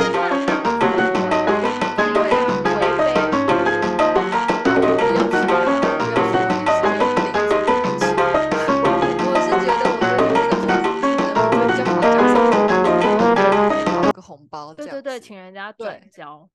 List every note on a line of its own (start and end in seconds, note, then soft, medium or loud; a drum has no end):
0.14 0.32 F3 loud
0.14 cowbell loud
0.14 high conga soft
0.14 low agogo loud
0.14 long guiro medium
0.31 0.58 C#4 medium
0.31 0.59 C#5 medium
0.31 0.59 C#6 medium
0.31 high conga soft
0.47 0.65 D#3 medium
0.47 cowbell medium
0.47 high conga loud
0.47 low agogo medium
0.47 short guiro medium
0.64 1.11 D#2 loud
0.64 0.92 A#3 medium
0.64 0.92 A#4 medium
0.64 0.92 A#5 medium
0.64 cowbell medium
0.64 high conga soft
0.64 short guiro medium
0.81 1.55 F#3 medium
0.81 cowbell loud
0.81 high conga soft
0.81 low conga medium
0.81 low agogo loud
0.81 long guiro medium
0.97 1.25 F#4 medium
0.97 1.25 F#5 medium
0.97 1.25 F#6 medium
0.97 high conga soft
0.97 low conga medium
1.14 1.93 G#1 medium
1.14 cowbell medium
1.14 high conga medium
1.14 low timbale medium
1.14 low agogo medium
1.14 short guiro medium
1.31 1.45 D#4 medium
1.31 1.45 D#5 medium
1.31 1.45 D#6 medium
1.31 cowbell medium
1.31 low agogo loud
1.31 short guiro medium
1.47 1.61 G#3 medium
1.47 1.62 G#4 medium
1.47 1.61 G#5 medium
1.47 cowbell loud
1.47 high conga soft
1.47 long guiro medium
1.63 1.91 B3 medium
1.63 1.91 B4 medium
1.63 1.92 B5 medium
1.63 cowbell medium
1.63 high conga soft
1.63 low agogo medium
1.81 cowbell medium
1.81 high conga medium
1.81 low agogo loud
1.81 short guiro medium
1.97 2.29 D#2 loud
1.97 2.36 G#3 medium
1.97 2.12 G#4 medium
1.97 2.12 G#5 medium
1.97 2.12 G#6 medium
1.97 cowbell medium
1.97 short guiro medium
2.15 2.29 D#4 medium
2.15 2.29 D#5 medium
2.15 2.29 D#6 medium
2.15 cowbell loud
2.15 high conga soft
2.15 low agogo medium
2.15 long guiro medium
2.31 2.47 D#2 medium
2.31 2.59 B3 medium
2.31 2.59 B4 medium
2.31 2.59 B5 medium
2.31 high conga soft
2.31 low agogo loud
2.48 3.26 C#2 loud
2.48 cowbell medium
2.48 high conga medium
2.48 short guiro medium
2.64 2.73 F3 medium
2.64 2.93 G#4 medium
2.64 2.93 G#5 medium
2.64 2.93 G#6 medium
2.64 high conga medium
2.64 low agogo medium
2.64 short guiro medium
2.80 2.98 F3 loud
2.80 cowbell loud
2.80 high conga soft
2.80 low agogo loud
2.80 long guiro medium
2.98 3.26 D#4 medium
2.98 3.26 D#5 medium
2.98 3.27 D#6 medium
2.98 high conga soft
3.15 3.33 D#3 medium
3.15 cowbell medium
3.15 high conga loud
3.15 low agogo medium
3.15 short guiro medium
3.32 3.79 G#1 loud
3.32 3.60 C#4 medium
3.32 3.60 C#5 medium
3.32 3.60 C#6 medium
3.32 cowbell medium
3.32 high conga soft
3.32 short guiro medium
3.48 4.23 F3 medium
3.48 cowbell loud
3.48 high conga soft
3.48 low conga medium
3.48 low agogo loud
3.48 long guiro medium
3.66 3.93 G#4 medium
3.66 3.93 G#5 medium
3.66 3.94 G#6 medium
3.66 high conga soft
3.82 4.60 D#2 loud
3.82 cowbell medium
3.82 high conga medium
3.82 low agogo medium
3.82 short guiro medium
3.99 4.13 D#4 medium
3.99 4.13 D#5 medium
3.99 4.13 D#6 medium
3.99 cowbell medium
3.99 low agogo loud
3.99 short guiro medium
4.15 4.30 F#3 medium
4.15 4.30 F#4 medium
4.15 4.30 F#5 medium
4.15 cowbell loud
4.15 high conga soft
4.15 long guiro medium
4.32 4.61 A#3 medium
4.32 4.61 A#4 medium
4.32 4.61 A#5 medium
4.32 cowbell medium
4.32 high conga soft
4.32 low agogo medium
4.48 cowbell medium
4.48 high conga loud
4.48 low agogo loud
4.48 short guiro medium
4.65 4.97 A#1 medium
4.65 5.04 F#3 medium
4.65 4.80 F#4 medium
4.65 4.80 F#5 medium
4.65 4.80 F#6 medium
4.65 cowbell medium
4.65 high timbale medium
4.65 short guiro medium
4.76 high timbale loud
4.82 4.97 D#4 medium
4.82 4.97 D#5 medium
4.82 4.97 D#6 medium
4.82 cowbell loud
4.82 high conga soft
4.82 low agogo medium
4.82 long guiro medium
4.88 high timbale medium
4.99 5.15 C#2 medium
4.99 5.27 A#3 medium
4.99 5.28 A#4 medium
4.99 5.28 A#5 medium
4.99 high conga soft
4.99 low agogo loud
5.09 low timbale medium
5.16 5.94 D#2 medium
5.16 cowbell medium
5.16 high conga medium
5.16 short guiro medium
5.20 low timbale loud
5.31 5.41 D#3 medium
5.31 5.60 F#4 medium
5.31 5.61 F#5 medium
5.31 5.61 F#6 medium
5.31 high conga medium
5.31 low agogo medium
5.31 short guiro medium
5.43 low timbale medium
5.48 5.68 F3 loud
5.48 cowbell loud
5.48 high conga soft
5.48 low agogo loud
5.48 long guiro medium
5.66 5.94 C#4 medium
5.66 5.94 C#5 medium
5.66 5.94 C#6 medium
5.66 high conga soft
5.82 6.00 D#3 medium
5.82 cowbell medium
5.82 high conga loud
5.82 low agogo medium
5.82 short guiro medium
5.99 6.47 A#1 loud
5.99 6.27 A#3 medium
5.99 6.27 A#4 medium
5.99 6.27 A#5 medium
5.99 cowbell medium
5.99 high conga soft
5.99 short guiro medium
6.16 6.90 F#3 medium
6.16 cowbell loud
6.16 high conga soft
6.16 low conga medium
6.16 low agogo loud
6.16 long guiro medium
6.33 6.61 F#4 medium
6.33 6.61 F#5 medium
6.33 6.61 F#6 medium
6.33 high conga soft
6.33 low conga medium
6.50 7.28 G#1 loud
6.50 cowbell medium
6.50 high conga medium
6.50 low agogo medium
6.50 short guiro medium
6.66 6.81 D#4 medium
6.66 6.81 D#5 medium
6.66 6.82 D#6 medium
6.66 cowbell medium
6.66 high conga soft
6.66 low agogo loud
6.66 short guiro medium
6.83 6.98 G#3 medium
6.83 6.98 G#4 medium
6.83 6.98 G#5 medium
6.83 cowbell loud
6.83 high conga soft
6.83 long guiro medium
7.00 7.28 B3 medium
7.00 7.28 B4 medium
7.00 7.28 B5 medium
7.00 cowbell medium
7.00 high conga soft
7.00 low agogo medium
7.16 cowbell medium
7.16 high conga loud
7.16 low agogo loud
7.16 short guiro medium
7.34 7.65 D#2 medium
7.34 7.73 G#3 medium
7.34 7.48 G#4 medium
7.34 7.48 G#5 medium
7.34 7.49 G#6 medium
7.34 cowbell medium
7.34 short guiro medium
7.50 7.64 D#4 medium
7.50 7.64 D#5 medium
7.50 7.64 D#6 medium
7.50 cowbell loud
7.50 high conga soft
7.50 low agogo medium
7.50 long guiro medium
7.67 7.83 D#2 medium
7.67 7.95 B3 medium
7.67 7.95 B4 medium
7.67 7.95 B5 medium
7.67 high conga soft
7.67 low agogo loud
7.84 8.62 C#2 loud
7.84 cowbell medium
7.84 high conga medium
7.84 short guiro medium
8.01 8.10 F3 medium
8.01 8.28 G#4 medium
8.01 8.29 G#5 medium
8.01 8.29 G#6 medium
8.01 high conga medium
8.01 low agogo medium
8.01 short guiro medium
8.17 8.35 F3 loud
8.17 cowbell loud
8.17 high conga soft
8.17 low agogo loud
8.17 long guiro medium
8.34 8.62 D#4 medium
8.34 8.62 D#5 medium
8.34 8.62 D#6 medium
8.34 high conga soft
8.51 8.69 D#3 medium
8.51 cowbell medium
8.51 high conga medium
8.51 low agogo medium
8.51 short guiro medium
8.68 9.15 C#2 loud
8.68 8.95 C#4 medium
8.68 8.96 C#5 medium
8.68 8.96 C#6 medium
8.68 cowbell medium
8.68 short guiro medium
8.84 9.58 F3 medium
8.84 cowbell loud
8.84 high conga soft
8.84 low conga medium
8.84 low agogo loud
8.84 long guiro medium
9.02 9.29 G#4 medium
9.02 9.29 G#5 medium
9.02 9.29 G#6 medium
9.02 high conga soft
9.02 low conga medium
9.19 9.96 D#2 loud
9.19 cowbell medium
9.19 high conga medium
9.19 low agogo medium
9.19 short guiro medium
9.35 9.49 D#4 medium
9.35 9.49 D#5 medium
9.35 9.49 D#6 medium
9.35 cowbell medium
9.35 low agogo loud
9.35 short guiro medium
9.52 9.65 F#3 medium
9.52 9.66 F#4 medium
9.52 9.66 F#5 medium
9.52 cowbell loud
9.52 high conga soft
9.52 long guiro medium
9.68 9.95 A#3 medium
9.68 9.95 A#4 medium
9.68 9.96 A#5 medium
9.68 cowbell medium
9.68 high conga soft
9.68 low agogo medium
9.85 cowbell medium
9.85 high bongo medium
9.85 high conga medium
9.85 low agogo loud
9.85 short guiro medium
10.01 10.33 A#1 medium
10.01 10.41 F#3 medium
10.01 10.15 F#4 medium
10.01 10.15 F#5 medium
10.01 10.15 F#6 medium
10.01 cowbell medium
10.01 short guiro medium
10.18 10.32 D#4 medium
10.18 10.32 D#5 medium
10.18 10.32 D#6 medium
10.18 cowbell loud
10.18 low bongo loud
10.18 high conga soft
10.18 high timbale medium
10.18 low agogo medium
10.18 long guiro medium
10.30 high timbale medium
10.35 10.51 C#2 medium
10.35 10.62 A#3 medium
10.35 10.63 A#4 medium
10.35 10.63 A#5 medium
10.35 high conga soft
10.35 low agogo loud
10.51 11.30 D#2 medium
10.51 cowbell medium
10.51 low bongo medium
10.51 high conga medium
10.51 low timbale loud
10.51 short guiro medium
10.63 low timbale medium
10.68 10.77 D#3 medium
10.68 10.83 F#4 medium
10.68 10.83 F#5 medium
10.68 10.83 F#6 medium
10.68 low bongo medium
10.68 high conga medium
10.68 low agogo medium
10.68 short guiro medium
10.73 low timbale medium
10.84 cowbell loud
10.84 high conga soft
10.84 low agogo loud
10.84 long guiro medium
11.02 11.30 C#4 medium
11.02 11.30 C#5 medium
11.02 11.30 C#6 medium
11.02 high conga soft
11.18 cowbell medium
11.18 high conga loud
11.18 low agogo medium
11.18 short guiro medium
11.35 11.82 A#1 loud
11.35 11.54 A3 medium
11.35 11.63 A#3 medium
11.35 11.63 A#4 medium
11.35 11.63 A#5 medium
11.35 cowbell medium
11.35 high conga soft
11.35 short guiro medium
11.52 11.69 A#3 medium
11.52 cowbell loud
11.52 high conga soft
11.52 low conga medium
11.52 low agogo loud
11.52 long guiro medium
11.68 11.86 C#3 medium
11.68 11.96 F#4 medium
11.68 11.96 F#5 medium
11.68 11.96 F#6 medium
11.68 high conga soft
11.68 low conga medium
11.85 12.63 G#1 loud
11.85 12.02 F3 medium
11.85 cowbell medium
11.85 high conga medium
11.85 low timbale medium
11.85 low agogo medium
11.85 short guiro medium
12.02 12.21 A#3 loud
12.02 12.16 D#4 medium
12.02 12.16 D#5 medium
12.02 12.16 D#6 medium
12.02 cowbell medium
12.02 high conga soft
12.02 low agogo loud
12.02 short guiro medium
12.18 12.32 G#3 medium
12.18 12.37 B3 loud
12.18 12.32 G#4 medium
12.18 12.33 G#5 medium
12.18 cowbell loud
12.18 high conga soft
12.18 long guiro medium
12.34 12.54 A#3 medium
12.34 12.62 B3 medium
12.34 12.63 B4 medium
12.34 12.63 B5 medium
12.34 cowbell medium
12.34 high conga soft
12.34 low agogo medium
12.52 12.69 G#3 medium
12.52 cowbell medium
12.52 high conga loud
12.52 low agogo loud
12.52 short guiro medium
12.68 13.00 D#2 loud
12.68 12.88 F#3 medium
12.68 12.83 G#4 medium
12.68 12.83 G#5 medium
12.68 12.83 G#6 medium
12.68 cowbell medium
12.68 short guiro medium
12.84 13.03 F3 medium
12.84 13.00 D#4 medium
12.84 13.00 D#5 medium
12.84 13.00 D#6 medium
12.84 cowbell loud
12.84 high conga soft
12.84 low agogo medium
12.84 long guiro medium
13.01 13.18 D#2 medium
13.01 13.22 G#3 medium
13.01 13.30 B3 medium
13.01 13.31 B4 medium
13.01 13.31 B5 medium
13.01 high conga soft
13.01 low agogo loud
13.19 13.97 C#2 loud
13.19 13.36 A#3 loud
13.19 cowbell medium
13.19 high conga medium
13.19 low timbale medium
13.19 short guiro medium
13.36 13.55 G3 loud
13.36 13.64 G#4 medium
13.36 13.64 G#5 medium
13.36 13.64 G#6 medium
13.36 high conga medium
13.36 low agogo medium
13.36 short guiro medium
13.52 13.70 G#3 medium
13.52 cowbell loud
13.52 high conga soft
13.52 low agogo loud
13.52 long guiro medium
13.70 13.87 C#3 medium
13.70 13.97 D#4 medium
13.70 13.97 D#5 medium
13.70 13.97 D#6 medium
13.70 high conga soft
13.86 14.04 F3 medium
13.86 cowbell medium
13.86 high conga loud
13.86 low agogo medium
13.86 short guiro medium
14.02 14.11 G#1 loud
14.02 14.11 G#3 medium
14.02 14.11 C#4 medium
14.02 14.11 C#5 medium
14.02 14.11 C#6 medium
14.02 cowbell medium
14.02 short guiro medium